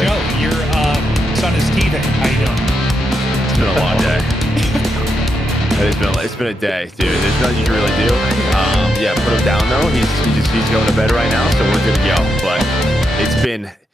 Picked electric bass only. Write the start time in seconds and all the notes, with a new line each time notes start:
0.08 D1
0.30 D1
0.52 D1
0.74 D1
0.95 D1
1.16 D1
1.39 D1
1.60 D1
1.81 D1
2.04 D1
2.25 D1
2.47 A#1
2.69 C2
2.90 C2
3.12 C2
3.34 C2
3.56 D1
3.78 D1
3.99 D1
4.20 D1
4.41 D1
4.63 D1
4.85 D1
5.07 D1
5.28 D1
5.51 D1
5.73 D1
5.93 D1
7.01 D1
7.46 D1
7.66 F1
8.09 C2
8.52 D1
8.74 D1
9.18 C2
9.39 D1
9.60 D1
9.82 D1
10.03 G1
10.24 D1
10.45 D1
10.88 D1
11.10 F1
11.52 C2
11.96 D1
12.17 D1
12.60 C2
12.82 D1
13.03 D1
13.26 D1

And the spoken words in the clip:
Joe, your uh, son is teething. How you doing? It's been a long day. It has been it's been a day, dude. There's nothing you can really do. Um, yeah, put him down though. He's he just he's going to bed right now, so we're good to go. But it's been